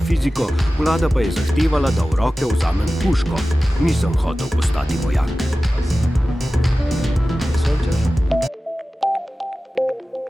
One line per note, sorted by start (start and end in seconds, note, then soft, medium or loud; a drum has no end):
0.10 0.21 D2 medium
0.10 0.18 D2 loud
0.10 0.24 C4 medium
0.10 0.23 E4 medium
0.10 0.24 F4 medium
0.10 0.24 A4 medium
0.10 kick loud
0.10 closed hi-hat medium
0.23 0.27 D3 medium
0.35 0.43 C3 medium
0.35 open hi-hat loud
0.48 0.52 D2 medium
0.48 0.78 D2 medium
0.48 0.69 C4 medium
0.48 0.69 E4 medium
0.48 0.69 F4 medium
0.48 0.69 A4 loud
0.48 cross-stick medium
0.48 closed hi-hat medium
0.60 0.68 D3 medium
0.60 kick loud
0.60 clap loud
0.60 closed hi-hat medium
0.73 0.87 D2 medium
0.86 1.00 E2 loud
0.86 1.07 C4 medium
0.86 1.07 E4 medium
0.86 1.07 F4 medium
0.86 1.07 B4 loud
0.86 open hi-hat loud
0.86 low conga medium
0.99 1.29 A1 medium
0.99 1.03 D2 loud
0.99 closed hi-hat medium
1.11 1.22 D2 medium
1.11 1.33 C4 loud
1.11 1.33 E4 medium
1.11 1.33 F4 medium
1.11 1.33 A4 loud
1.11 kick loud
1.11 closed hi-hat soft
1.24 1.31 D2 medium
1.24 snare soft
1.36 1.66 D2 medium
1.36 1.43 C3 medium
1.36 1.57 C4 medium
1.36 1.57 E4 medium
1.36 1.57 F4 medium
1.36 1.57 A4 medium
1.36 snare medium
1.36 open hi-hat loud
1.49 1.53 D2 medium
1.49 cross-stick medium
1.49 closed hi-hat medium
1.61 kick loud
1.61 clap loud
1.61 closed hi-hat medium
1.74 2.04 D2 medium
1.74 1.87 C4 medium
1.74 1.87 E4 medium
1.74 1.87 F4 medium
1.74 1.87 A4 medium
1.74 cross-stick medium
1.86 2.01 A2 medium
1.86 open hi-hat loud
1.86 low conga medium
1.99 2.04 D2 loud
1.99 closed hi-hat medium
2.12 2.22 D2 medium
2.12 2.20 D2 loud
2.12 2.25 C4 medium
2.12 2.25 E4 medium
2.12 2.25 F4 medium
2.12 2.25 A4 medium
2.12 kick loud
2.12 closed hi-hat soft
2.25 2.29 D3 medium
2.37 2.44 C3 medium
2.37 open hi-hat loud
2.50 2.54 D2 medium
2.50 2.80 D2 medium
2.50 2.71 C4 medium
2.50 2.71 E4 medium
2.50 2.71 F4 medium
2.50 2.71 A4 loud
2.50 cross-stick medium
2.50 closed hi-hat medium
2.62 2.69 D3 medium
2.62 kick loud
2.62 clap loud
2.62 closed hi-hat medium
2.75 2.89 D2 medium
2.87 3.02 E2 loud
2.87 3.08 C4 medium
2.87 3.08 E4 medium
2.87 3.08 F4 medium
2.87 3.08 B4 loud
2.87 open hi-hat loud
2.87 low conga medium
3.00 3.30 A1 medium
3.00 3.04 D2 loud
3.00 snare medium
3.00 closed hi-hat medium
3.13 3.23 D2 medium
3.13 3.35 C4 medium
3.13 3.35 E4 medium
3.13 3.35 F4 medium
3.13 3.35 A4 loud
3.13 kick loud
3.13 closed hi-hat soft
3.26 3.39 D2 medium
3.26 snare soft
3.26 low conga medium
3.38 3.42 D1 medium
3.38 3.68 D2 medium
3.38 3.59 C4 medium
3.38 3.59 E4 medium
3.38 3.59 F4 medium
3.38 3.59 A4 medium
3.38 snare medium
3.38 clap medium
3.38 open hi-hat loud
3.51 3.78 D2 loud
3.51 cross-stick medium
3.51 closed hi-hat medium
3.63 kick loud
3.63 clap loud
3.63 open hi-hat medium
3.76 4.06 D2 medium
3.76 3.83 D3 medium
3.76 3.89 C4 medium
3.76 3.89 E4 medium
3.76 3.89 F4 medium
3.76 3.89 A4 medium
3.76 cross-stick medium
3.88 4.03 A2 loud
3.88 open hi-hat loud
3.88 low conga medium
4.01 4.08 D1 medium
4.01 closed hi-hat medium
4.01 low conga medium
4.13 4.24 D2 medium
4.13 4.22 D2 loud
4.13 4.27 C4 medium
4.13 4.27 E4 medium
4.13 4.27 F4 medium
4.13 4.27 A4 medium
4.13 kick loud
4.13 closed hi-hat soft
4.27 4.31 D3 medium
4.27 high conga medium
4.39 4.46 C3 medium
4.39 open hi-hat loud
4.52 4.82 D2 medium
4.52 4.56 D2 medium
4.52 4.72 C4 medium
4.52 4.72 E4 medium
4.52 4.72 F4 medium
4.52 4.72 A4 loud
4.52 cross-stick medium
4.52 closed hi-hat medium
4.52 high conga soft
4.63 4.71 D3 medium
4.63 kick loud
4.63 clap loud
4.63 closed hi-hat medium
4.77 4.90 D2 medium
4.89 5.03 C2 medium
4.89 5.10 C4 medium
4.89 5.10 E4 medium
4.89 5.10 F4 medium
4.89 5.10 B4 loud
4.89 open hi-hat loud
4.89 high conga medium
4.89 low conga medium
5.02 5.32 A1 medium
5.02 5.06 D2 loud
5.02 closed hi-hat medium
5.14 5.25 D2 medium
5.14 5.37 C4 loud
5.14 5.37 E4 medium
5.14 5.37 F4 medium
5.14 5.37 A4 loud
5.14 kick loud
5.14 closed hi-hat soft
5.14 high conga soft
5.27 5.34 D2 medium
5.27 snare soft
5.40 5.70 D2 medium
5.40 5.47 C3 medium
5.40 5.61 C4 medium
5.40 5.61 E4 medium
5.40 5.61 F4 medium
5.40 5.61 A4 medium
5.40 snare medium
5.40 open hi-hat loud
5.40 high conga medium
5.53 5.57 D2 medium
5.53 cross-stick medium
5.53 closed hi-hat medium
5.64 kick loud
5.64 clap loud
5.64 closed hi-hat soft
5.78 6.08 D2 medium
5.78 5.90 C4 medium
5.78 5.91 E4 medium
5.78 5.90 F4 medium
5.78 5.91 A4 loud
5.78 cross-stick medium
5.78 high conga soft
5.90 6.04 A2 medium
5.90 open hi-hat loud
5.90 low conga medium
6.03 6.07 D2 loud
6.03 closed hi-hat medium
6.03 high conga medium
6.15 6.26 D2 medium
6.15 6.23 D2 loud
6.15 6.29 C4 medium
6.15 6.29 E4 medium
6.15 6.29 F4 medium
6.15 6.29 A4 medium
6.15 kick loud
6.15 closed hi-hat medium
6.28 6.32 D3 medium
6.28 high conga medium
6.40 6.48 C3 medium
6.40 open hi-hat loud
6.53 6.57 D2 medium
6.53 6.83 D2 medium
6.53 6.74 C4 medium
6.53 6.74 E4 medium
6.53 6.74 F4 medium
6.53 6.74 A4 loud
6.53 cross-stick medium
6.53 closed hi-hat medium
6.53 high conga soft
6.65 6.73 D3 medium
6.65 kick loud
6.65 clap loud
6.65 closed hi-hat medium
6.79 6.92 D2 medium
6.79 7.16 D4 loud
6.91 7.05 C2 medium
6.91 7.12 C4 medium
6.91 7.12 E4 medium
6.91 7.12 F4 medium
6.91 7.12 B4 loud
6.91 open hi-hat loud
6.91 high conga medium
6.91 low conga medium
7.04 7.34 A1 medium
7.04 7.08 D2 loud
7.04 snare medium
7.04 closed hi-hat medium
7.16 7.27 D2 medium
7.16 7.38 C4 loud
7.16 7.24 E4 medium
7.16 7.38 E4 medium
7.16 7.38 F4 medium
7.16 7.38 A4 loud
7.16 kick loud
7.16 closed hi-hat medium
7.16 high conga soft
7.29 7.36 D2 medium
7.29 7.37 E4 medium
7.29 snare soft
7.29 low conga medium
7.41 7.72 D2 medium
7.41 7.48 C3 medium
7.41 7.62 C4 medium
7.41 7.62 E4 medium
7.41 7.62 F4 medium
7.41 7.62 A4 medium
7.41 snare medium
7.41 clap medium
7.41 open hi-hat loud
7.41 high conga medium
7.54 7.58 D2 medium
7.54 cross-stick medium
7.54 closed hi-hat medium
7.66 kick loud
7.66 clap loud
7.66 open hi-hat medium
7.79 8.09 D2 medium
7.79 7.92 C4 medium
7.79 7.92 E4 medium
7.79 7.92 F4 medium
7.79 7.92 A4 medium
7.79 cross-stick medium
7.79 high conga soft
7.92 8.06 A2 medium
7.92 open hi-hat loud
7.92 low conga medium
8.05 8.09 D2 loud
8.05 closed hi-hat medium
8.05 high conga medium
8.05 low conga medium
8.17 8.28 D2 medium
8.17 8.25 D2 loud
8.17 8.30 C4 medium
8.17 8.30 E4 medium
8.17 8.30 F4 medium
8.17 8.30 A4 medium
8.17 kick loud
8.17 closed hi-hat medium
8.30 8.34 D3 medium
8.30 high conga medium
8.42 8.48 C3 medium
8.42 open hi-hat loud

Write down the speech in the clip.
fiziko, vlada pa je zahtevala, da v roke vzamem puško. Nisem hotel postati vojak. Soldier.